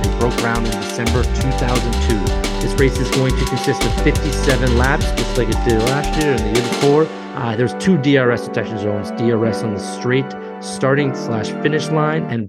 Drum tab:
RD |x-x-x---x---x---x---x---x---x---|x---x---x---x---x---x---x---x---|x-x-x---x---x---x---x---x---x---|x---x---x---x---x---x---x---x---|
HH |x---x---x---x---x---x---x---x---|x---x---x---x---x---x---x---x---|x---x---x---x---x---x---x---x---|x---x---x---x---x---x---x---x---|
SD |------o-o-----o---o-----o-o-----|--o---o-o---o-o-----o---o-o-----|------o-o-----o---o-----o-o-----|--o---o-o---o-o-----o---o-o-----|
BD |o---o---------------------o-----|o-------------------o-----------|o---o---------------------o-----|o-------------------o-----------|

RD |x-x-x---x---x---x---x---x---xxx-|--------------------------------|--------------------------------|--------------------------------|
HH |x---x---x---x---x---x---x---x---|--------------------------------|------------o-------------------|--------------------------------|
SD |------o-o-----o---------o-o-ooo-|--------------------------------|--------------------------------|--------------------------------|
BD |o---o---------------o-----------|--------------------------------|--------------------------------|--------------------------------|

RD |--------------------------------|
HH |------------o-------------------|
SD |--------------------------------|
BD |--------------------------------|